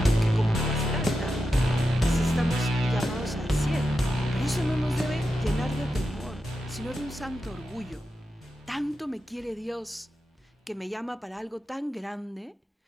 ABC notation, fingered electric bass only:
X:1
M:4/4
L:1/8
Q:1/4=61
K:Bm
V:1 name="Fingered electric bass" clef=bass
A,,, D,,, B,,,, B,,,, E,,, B,,, B,,,, D,,, | B,,,,3 D,,, B,,,, B,,,, E,,, B,,,, | A,,, D,,, B,,,, E,,,2 B,,,, ^E,,, =E,,, |]